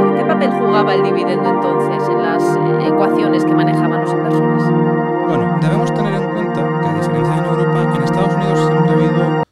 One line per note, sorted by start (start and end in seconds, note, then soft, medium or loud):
0.00 2.23 D3 medium
0.00 2.23 G3 medium
0.00 9.43 A#3 medium
0.00 1.81 D4 medium
0.00 9.43 F4 medium
0.00 2.23 G4 medium
0.69 1.66 C6 medium
1.46 5.47 A#5 medium
2.08 3.05 F4 soft
2.23 9.43 D#3 medium
2.53 9.43 F3 medium
2.85 6.83 D#4 medium
3.07 9.43 A#5 medium